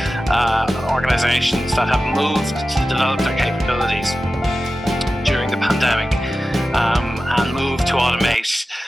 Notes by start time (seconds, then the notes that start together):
Already playing: C3 E3 C4 G4 E5
0.05 A1 G3 C4 G4, kick, ride, tambourine
0.17 tambourine
0.26 F1 F3 A3 C4 F4 A4 F5, kick, ride, tambourine
0.38 tambourine
0.47 F1, ride, tambourine
0.68 F1 F3 A3 C4 F4, snare, ride, tambourine
0.79 tambourine
0.89 F1 A3 C4 F4, ride, tambourine
1.10 F1 F3 A3 C4 F4 F5, kick, ride, tambourine
1.31 A3 C4 F4, ride, tambourine
1.43 tambourine
1.52 F1 F3 A3, snare, ride, tambourine
1.56 C4 F4
1.72 A1 C4 F4 A5, kick, ride, tambourine
1.77 A3
1.85 tambourine
1.93 G1 G3 A3 D4 G4 B4 A5, kick, ride, tambourine
1.97 B4
2.06 tambourine
2.13 G2 G5, ride, tambourine
2.34 D2 A3 D4 G4 G5, snare, ride, tambourine
2.38 B4
2.47 tambourine
2.55 D2 D4 G4 B4 F5, ride, tambourine
2.75 C2 C3 E3 G3 C4 E4 G4 C5 E5 G5, kick, ride
2.88 tambourine
2.96 G2 G3 C4 E4 C5 G5, ride, tambourine
3.10 tambourine
3.18 C2 C3 E3 G3 C4 E4 C5 E5, snare, ride, tambourine
3.30 tambourine
3.39 A1 G3 C4 E4 C5 F5, kick, ride, tambourine
3.60 F1 F3 A3 C4 F4 A4 F5, kick, ride, tambourine
3.80 F1 G5, ride, tambourine
3.92 tambourine
4.02 F1 A3 C4 F4 A4, snare, tambourine
4.13 tambourine
4.23 F1 C4 F4 A4, mid tom
4.33 floor tom, tambourine
4.42 F1 F3 A3 C4 F5, kick, crash, tambourine
4.46 F4 A4
4.64 C4 F4 A4, ride, tambourine
4.76 tambourine
4.84 F1 F3 A3 F5, snare, ride, tambourine
4.88 C4 F4 A4
5.07 F#1 C4 F4 A4, kick, ride, tambourine
5.18 tambourine
5.27 G1 G3 A3 D4 G4 B4 D5, kick, ride, tambourine
5.39 tambourine
5.47 G2, ride, tambourine
5.68 D2 A3 D4 G4 B4, snare, ride, tambourine
5.80 tambourine
5.89 G1 D4 G4 B4 E5, ride, tambourine
6.11 C2 C3 E3 G3 C4 G4 E5, kick, ride, tambourine
6.31 G2 G3 C4 G4, ride
6.44 tambourine
6.52 C2 C3 E3 G3 C4 G4, snare, ride, tambourine
6.64 tambourine
6.74 A1 G3 C4 G4, kick, ride, tambourine
6.85 tambourine
6.93 F1 F3 A3 C4 F4 A4 F5, kick, ride, tambourine
7.06 tambourine
7.15 F1, ride, tambourine
7.36 F1 F3 A3 C4 F4, snare, ride, tambourine
7.48 tambourine
7.58 F1 A3 C4 F4, ride, tambourine
7.78 F1 F3 A3 C4 F4 F5, kick, ride, tambourine
8.00 A3 C4 F4, ride, tambourine
8.11 tambourine
8.20 F1 F3 A3 C4 F4, snare, ride, tambourine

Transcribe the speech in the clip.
uh, organizations that have moved to develop their capabilities during the pandemic um, and move to automate